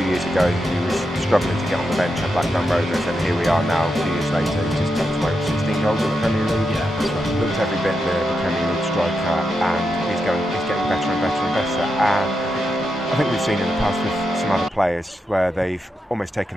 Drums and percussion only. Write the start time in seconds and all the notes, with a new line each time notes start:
0.15 ride
0.40 kick, ride
0.64 kick, ride
0.90 snare, ride
1.15 kick, ride
1.41 kick, ride
1.66 ride
1.92 snare, ride
2.17 kick, ride
2.42 kick, ride
2.68 kick, ride
2.94 snare, ride
3.19 kick, ride
3.44 kick, ride
3.69 ride
3.95 snare, ride
4.21 ride
4.46 kick, ride
4.71 kick, ride
4.96 snare, ride
5.21 kick, ride
5.47 kick, ride
5.73 ride
5.99 snare, ride
6.23 kick, ride
6.48 kick, ride
6.74 kick, ride
7.00 snare, ride
7.25 kick, ride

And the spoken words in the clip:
years ago, he was struggling to get on the bench at Blackburn Rovers, and here we are now, two years later. He's just tucked away what 16 goals in the Premier League. Yeah, that's right. Looked every bit the the Premier League striker, and he's going he's getting better and better and better. Uh, I think we've seen in the past with some other players where they've almost taken